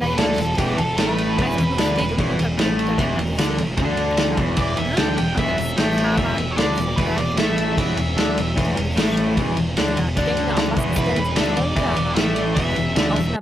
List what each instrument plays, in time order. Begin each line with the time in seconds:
Already playing: lead electric guitar B4
0.00 fingered electric bass E1, overdriven electric guitar E2
0.18 fingered electric bass D2, overdriven electric guitar D3 D4, lead electric guitar A4, snare, ride
0.38 fingered electric bass E1, overdriven electric guitar E2, ride
0.58 fingered electric bass E1, overdriven electric guitar E2 E3, lead electric guitar G4, kick, ride
0.77 fingered electric bass E1, overdriven electric guitar E2, lead electric guitar A4, ride
0.97 fingered electric bass A1, overdriven electric guitar A2 A3, lead electric guitar B4, snare, ride
1.18 ride
1.37 fingered electric bass E1, overdriven electric guitar E2 E3, lead electric guitar B4, kick, ride
1.58 fingered electric bass E1, overdriven electric guitar E2, ride
1.78 fingered electric bass D2, overdriven electric guitar D3 D4, snare, ride
1.98 fingered electric bass E1, overdriven electric guitar E2, ride
2.18 fingered electric bass E1, overdriven electric guitar E2 E3, kick, ride
2.38 fingered electric bass E1, overdriven electric guitar E2, ride
2.58 fingered electric bass A1, overdriven electric guitar A2 A3, snare, ride
2.79 ride
2.98 fingered electric bass E1, overdriven electric guitar E2 E3, kick, ride
3.18 fingered electric bass E1, overdriven electric guitar E2, ride
3.38 fingered electric bass D2, overdriven electric guitar D3 D4, snare, ride
3.57 fingered electric bass E1, overdriven electric guitar E2, ride
3.77 fingered electric bass D2, overdriven electric guitar D3 D4, kick, ride
3.97 ride
4.17 snare, ride
4.37 fingered electric bass E1, overdriven electric guitar E2 E3, kick, ride
4.57 fingered electric bass E1, overdriven electric guitar E2 E3, lead electric guitar D5, kick, ride
4.77 fingered electric bass E1, overdriven electric guitar E2, lead electric guitar E5, ride
4.97 fingered electric bass D2, overdriven electric guitar D3 D4, lead electric guitar G5, snare, ride
5.17 fingered electric bass E1, overdriven electric guitar E2, lead electric guitar G5, ride
5.37 fingered electric bass E1, overdriven electric guitar E2 E3, lead electric guitar E5, kick, ride
5.57 fingered electric bass E1, overdriven electric guitar E2, ride
5.77 fingered electric bass A1, overdriven electric guitar A2 A3, lead electric guitar G5, snare, ride
5.98 ride
6.17 fingered electric bass E1, overdriven electric guitar E2 E3, lead electric guitar E5, kick, ride
6.37 fingered electric bass E1, overdriven electric guitar E2, ride
6.51 lead electric guitar C#5
6.57 fingered electric bass D2, overdriven electric guitar D3 D4, lead electric guitar D5, snare, ride
6.77 fingered electric bass E1, overdriven electric guitar E2, ride
6.96 fingered electric bass E1, overdriven electric guitar E2 E3, lead electric guitar B4, kick, ride
7.16 fingered electric bass E1, overdriven electric guitar E2, lead electric guitar D5, ride
7.37 fingered electric bass A1, overdriven electric guitar A2 A3, lead electric guitar E5, snare, ride
7.56 lead electric guitar E5, ride
7.77 fingered electric bass E1, overdriven electric guitar E2 E3, kick, ride
7.96 fingered electric bass E1, overdriven electric guitar E2, ride
8.17 fingered electric bass D2, overdriven electric guitar D3 D4, snare, ride
8.36 fingered electric bass E1, overdriven electric guitar E2, ride
8.56 fingered electric bass E1, overdriven electric guitar E2 E3, kick, ride
8.77 fingered electric bass E1, overdriven electric guitar E2, ride
8.96 fingered electric bass A1, overdriven electric guitar A2 A3, snare, ride
9.17 ride
9.37 fingered electric bass E1, overdriven electric guitar E2 E3, kick, ride
9.56 fingered electric bass E1, overdriven electric guitar E2, ride
9.76 fingered electric bass D2, overdriven electric guitar D3 D4, snare, ride
9.97 fingered electric bass E1, overdriven electric guitar E2, ride
10.17 fingered electric bass D2, overdriven electric guitar D3 D4, kick, ride
10.37 ride
10.57 snare, ride
10.76 fingered electric bass E1, overdriven electric guitar E2 E3, kick, ride
10.96 fingered electric bass E1, overdriven electric guitar E2 E3, lead electric guitar B4, kick, ride
11.16 fingered electric bass E1, overdriven electric guitar E2, ride
11.36 fingered electric bass D2, overdriven electric guitar D3 D4, lead electric guitar E5, snare, ride
11.53 fingered electric bass E1, overdriven electric guitar E2, lead electric guitar D5, ride
11.76 fingered electric bass E1, overdriven electric guitar E2 E3, kick, ride
11.96 fingered electric bass E1, overdriven electric guitar E2, ride
12.15 fingered electric bass A1, overdriven electric guitar A2 A3, lead electric guitar E5, snare, ride
12.35 lead electric guitar D5, ride
12.55 fingered electric bass E1, overdriven electric guitar E2 E3, lead electric guitar E5, kick, ride
12.76 fingered electric bass E1, overdriven electric guitar E2, ride
12.96 fingered electric bass D2, overdriven electric guitar D3 D4, snare, ride
13.16 fingered electric bass E1, overdriven electric guitar E2, ride